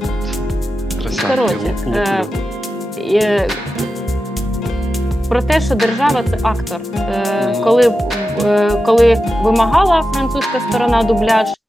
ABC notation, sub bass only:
X:1
M:4/4
L:1/16
Q:"Swing 16ths" 1/4=104
K:Fm
V:1 name="Sub bass" clef=bass
F,,,6- F,,, z4 A,,, F,,, E,,, z2 | z12 C,, z G,,, z | C,,6- C,, z4 F,, C,, B,,, z2 | z12 F,,, z C,, z |
F,,,6- F,,, z4 A,,, F,,, E,,, z2 |]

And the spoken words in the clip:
тут трасянкой короче, лу- е, луплю І, е, про те, що держава це актор. Е, Мгм. коли, в- е, коли вимагала французька сторона дубляж